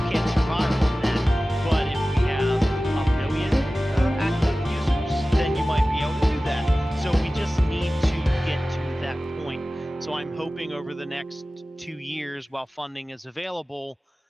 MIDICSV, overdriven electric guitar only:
0, 0, Header, 1, 2, 480
1, 0, Start_track
1, 0, Key_signature, -1, "major"
1, 0, Tempo, 450789
1, 1351, Time_signature, 4, 2, 24, 8
1, 15020, End_track
2, 0, Start_track
2, 0, Title_t, "Overdriven electric guitar"
2, 0, Program_c, 0, 29
2, 0, Note_on_c, 0, 53, 47
2, 0, Note_on_c, 0, 58, 54
2, 0, Note_on_c, 0, 62, 59
2, 0, Note_on_c, 0, 69, 61
2, 132, Note_off_c, 0, 53, 0
2, 142, Note_off_c, 0, 58, 0
2, 145, Note_on_c, 0, 53, 70
2, 150, Note_off_c, 0, 69, 0
2, 155, Note_off_c, 0, 62, 0
2, 155, Note_on_c, 0, 58, 69
2, 167, Note_on_c, 0, 62, 78
2, 173, Note_on_c, 0, 69, 75
2, 620, Note_off_c, 0, 53, 0
2, 624, Note_on_c, 0, 53, 78
2, 631, Note_off_c, 0, 58, 0
2, 635, Note_on_c, 0, 58, 70
2, 640, Note_off_c, 0, 62, 0
2, 643, Note_off_c, 0, 69, 0
2, 644, Note_on_c, 0, 62, 82
2, 654, Note_on_c, 0, 69, 77
2, 850, Note_off_c, 0, 53, 0
2, 862, Note_off_c, 0, 58, 0
2, 863, Note_on_c, 0, 53, 64
2, 874, Note_off_c, 0, 62, 0
2, 875, Note_on_c, 0, 58, 76
2, 883, Note_off_c, 0, 69, 0
2, 886, Note_on_c, 0, 62, 77
2, 894, Note_on_c, 0, 69, 81
2, 1339, Note_on_c, 0, 43, 78
2, 1345, Note_off_c, 0, 53, 0
2, 1345, Note_on_c, 0, 50, 76
2, 1349, Note_off_c, 0, 58, 0
2, 1349, Note_on_c, 0, 53, 78
2, 1353, Note_on_c, 0, 58, 81
2, 1354, Note_off_c, 0, 62, 0
2, 1358, Note_on_c, 0, 62, 89
2, 1359, Note_off_c, 0, 69, 0
2, 1363, Note_on_c, 0, 67, 78
2, 1687, Note_off_c, 0, 67, 0
2, 1699, Note_off_c, 0, 62, 0
2, 1699, Note_on_c, 0, 67, 53
2, 1705, Note_off_c, 0, 43, 0
2, 1708, Note_off_c, 0, 50, 0
2, 1709, Note_off_c, 0, 58, 0
2, 1710, Note_off_c, 0, 53, 0
2, 1712, Note_on_c, 0, 62, 55
2, 1722, Note_on_c, 0, 58, 51
2, 1729, Note_on_c, 0, 53, 48
2, 2045, Note_off_c, 0, 53, 0
2, 2057, Note_off_c, 0, 58, 0
2, 2058, Note_on_c, 0, 53, 55
2, 2065, Note_off_c, 0, 67, 0
2, 2067, Note_off_c, 0, 62, 0
2, 2070, Note_on_c, 0, 58, 65
2, 2080, Note_on_c, 0, 62, 67
2, 2088, Note_on_c, 0, 67, 74
2, 2536, Note_off_c, 0, 53, 0
2, 2541, Note_off_c, 0, 58, 0
2, 2541, Note_on_c, 0, 53, 70
2, 2554, Note_on_c, 0, 58, 66
2, 2558, Note_off_c, 0, 62, 0
2, 2559, Note_off_c, 0, 67, 0
2, 2562, Note_on_c, 0, 62, 65
2, 2571, Note_on_c, 0, 67, 72
2, 2768, Note_off_c, 0, 53, 0
2, 2781, Note_off_c, 0, 58, 0
2, 2781, Note_on_c, 0, 53, 65
2, 2789, Note_off_c, 0, 62, 0
2, 2794, Note_on_c, 0, 58, 59
2, 2797, Note_off_c, 0, 67, 0
2, 2802, Note_on_c, 0, 62, 69
2, 2810, Note_on_c, 0, 67, 73
2, 3265, Note_off_c, 0, 58, 0
2, 3267, Note_on_c, 0, 43, 89
2, 3270, Note_off_c, 0, 53, 0
2, 3272, Note_off_c, 0, 67, 0
2, 3275, Note_on_c, 0, 53, 77
2, 3277, Note_on_c, 0, 58, 84
2, 3285, Note_on_c, 0, 67, 84
2, 3615, Note_off_c, 0, 67, 0
2, 3627, Note_on_c, 0, 67, 51
2, 3629, Note_off_c, 0, 43, 0
2, 3633, Note_off_c, 0, 53, 0
2, 3634, Note_off_c, 0, 58, 0
2, 3636, Note_off_c, 0, 62, 0
2, 3640, Note_on_c, 0, 62, 50
2, 3649, Note_on_c, 0, 58, 49
2, 3657, Note_on_c, 0, 53, 48
2, 3970, Note_off_c, 0, 53, 0
2, 3983, Note_off_c, 0, 58, 0
2, 3983, Note_on_c, 0, 53, 58
2, 3989, Note_off_c, 0, 67, 0
2, 3990, Note_off_c, 0, 62, 0
2, 3996, Note_on_c, 0, 58, 61
2, 4003, Note_on_c, 0, 62, 64
2, 4011, Note_on_c, 0, 67, 66
2, 4464, Note_off_c, 0, 53, 0
2, 4465, Note_off_c, 0, 58, 0
2, 4468, Note_on_c, 0, 53, 64
2, 4478, Note_on_c, 0, 58, 67
2, 4481, Note_off_c, 0, 67, 0
2, 4483, Note_off_c, 0, 62, 0
2, 4488, Note_on_c, 0, 62, 68
2, 4496, Note_on_c, 0, 67, 75
2, 4694, Note_off_c, 0, 53, 0
2, 4704, Note_off_c, 0, 58, 0
2, 4707, Note_on_c, 0, 53, 54
2, 4715, Note_off_c, 0, 62, 0
2, 4716, Note_on_c, 0, 58, 61
2, 4723, Note_off_c, 0, 67, 0
2, 4728, Note_on_c, 0, 62, 66
2, 4738, Note_on_c, 0, 67, 62
2, 4939, Note_off_c, 0, 53, 0
2, 4947, Note_on_c, 0, 50, 70
2, 4948, Note_off_c, 0, 62, 0
2, 4952, Note_off_c, 0, 58, 0
2, 4952, Note_on_c, 0, 53, 70
2, 4957, Note_on_c, 0, 60, 79
2, 4961, Note_on_c, 0, 62, 75
2, 4963, Note_off_c, 0, 67, 0
2, 4967, Note_on_c, 0, 69, 78
2, 5535, Note_off_c, 0, 69, 0
2, 5539, Note_on_c, 0, 69, 56
2, 5543, Note_off_c, 0, 62, 0
2, 5549, Note_off_c, 0, 50, 0
2, 5556, Note_on_c, 0, 62, 50
2, 5564, Note_off_c, 0, 60, 0
2, 5569, Note_on_c, 0, 60, 52
2, 5900, Note_off_c, 0, 53, 0
2, 5902, Note_off_c, 0, 60, 0
2, 5904, Note_on_c, 0, 53, 57
2, 5905, Note_off_c, 0, 69, 0
2, 5913, Note_off_c, 0, 62, 0
2, 5915, Note_on_c, 0, 60, 57
2, 5925, Note_on_c, 0, 62, 64
2, 5934, Note_on_c, 0, 69, 71
2, 6379, Note_off_c, 0, 53, 0
2, 6383, Note_on_c, 0, 53, 65
2, 6391, Note_off_c, 0, 60, 0
2, 6391, Note_off_c, 0, 62, 0
2, 6395, Note_on_c, 0, 60, 66
2, 6404, Note_on_c, 0, 62, 62
2, 6410, Note_off_c, 0, 69, 0
2, 6414, Note_on_c, 0, 69, 68
2, 6615, Note_off_c, 0, 53, 0
2, 6625, Note_off_c, 0, 60, 0
2, 6628, Note_on_c, 0, 53, 72
2, 6633, Note_off_c, 0, 62, 0
2, 6638, Note_on_c, 0, 60, 66
2, 6642, Note_off_c, 0, 69, 0
2, 6646, Note_on_c, 0, 62, 67
2, 6657, Note_on_c, 0, 69, 78
2, 7106, Note_on_c, 0, 50, 72
2, 7111, Note_off_c, 0, 53, 0
2, 7111, Note_off_c, 0, 62, 0
2, 7115, Note_off_c, 0, 60, 0
2, 7115, Note_on_c, 0, 53, 82
2, 7119, Note_on_c, 0, 60, 83
2, 7123, Note_off_c, 0, 69, 0
2, 7124, Note_on_c, 0, 62, 86
2, 7127, Note_on_c, 0, 69, 85
2, 7449, Note_off_c, 0, 69, 0
2, 7462, Note_on_c, 0, 69, 66
2, 7467, Note_off_c, 0, 62, 0
2, 7468, Note_off_c, 0, 50, 0
2, 7473, Note_off_c, 0, 53, 0
2, 7475, Note_off_c, 0, 60, 0
2, 7480, Note_on_c, 0, 62, 63
2, 7495, Note_on_c, 0, 60, 56
2, 7826, Note_off_c, 0, 69, 0
2, 7828, Note_off_c, 0, 60, 0
2, 7831, Note_on_c, 0, 53, 64
2, 7835, Note_off_c, 0, 62, 0
2, 7841, Note_on_c, 0, 60, 66
2, 7852, Note_on_c, 0, 62, 72
2, 7860, Note_on_c, 0, 69, 72
2, 8304, Note_off_c, 0, 53, 0
2, 8308, Note_on_c, 0, 53, 65
2, 8319, Note_off_c, 0, 60, 0
2, 8319, Note_off_c, 0, 62, 0
2, 8323, Note_on_c, 0, 60, 68
2, 8331, Note_on_c, 0, 62, 69
2, 8334, Note_off_c, 0, 69, 0
2, 8338, Note_on_c, 0, 69, 73
2, 8534, Note_off_c, 0, 53, 0
2, 8546, Note_off_c, 0, 60, 0
2, 8547, Note_on_c, 0, 53, 67
2, 8554, Note_off_c, 0, 62, 0
2, 8559, Note_on_c, 0, 60, 68
2, 8564, Note_off_c, 0, 69, 0
2, 8566, Note_on_c, 0, 62, 68
2, 8577, Note_on_c, 0, 69, 74
2, 8736, Note_off_c, 0, 53, 0
2, 8740, Note_on_c, 0, 53, 70
2, 8799, Note_off_c, 0, 62, 0
2, 8806, Note_off_c, 0, 60, 0
2, 8810, Note_on_c, 0, 60, 71
2, 8868, Note_on_c, 0, 67, 73
2, 8900, Note_off_c, 0, 69, 0
2, 8922, Note_on_c, 0, 69, 80
2, 13085, Note_off_c, 0, 53, 0
2, 13155, Note_off_c, 0, 60, 0
2, 13213, Note_off_c, 0, 67, 0
2, 13267, Note_off_c, 0, 69, 0
2, 15020, End_track
0, 0, End_of_file